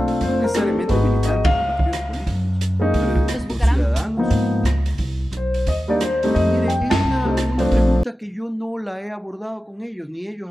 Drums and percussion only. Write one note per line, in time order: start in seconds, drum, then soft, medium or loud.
0.08 open hi-hat soft
0.21 kick soft
0.21 open hi-hat soft
0.54 cross-stick medium
0.54 closed hi-hat medium
0.89 kick soft
0.89 open hi-hat soft
1.23 closed hi-hat soft
1.45 kick medium
1.45 ride medium
1.79 kick soft
1.93 cross-stick medium
1.93 closed hi-hat soft
2.13 open hi-hat soft
2.27 kick soft
2.27 open hi-hat soft
2.61 closed hi-hat soft
2.94 kick soft
2.94 open hi-hat soft
3.16 kick soft
3.28 cross-stick medium
3.28 closed hi-hat soft
3.50 open hi-hat soft
3.62 kick soft
3.62 open hi-hat soft
3.96 closed hi-hat soft
4.30 kick soft
4.30 open hi-hat soft
4.65 cross-stick medium
4.65 closed hi-hat soft
4.86 open hi-hat soft
4.98 kick soft
4.98 open hi-hat soft
5.33 closed hi-hat medium
5.54 open hi-hat soft
5.67 kick soft
5.67 open hi-hat soft
6.01 cross-stick medium
6.01 closed hi-hat soft
6.23 open hi-hat soft
6.36 kick soft
6.36 open hi-hat soft
6.70 closed hi-hat soft
6.91 snare medium
6.91 ride medium
7.37 cross-stick medium
7.37 closed hi-hat soft
7.59 open hi-hat soft
7.71 kick soft
7.71 open hi-hat soft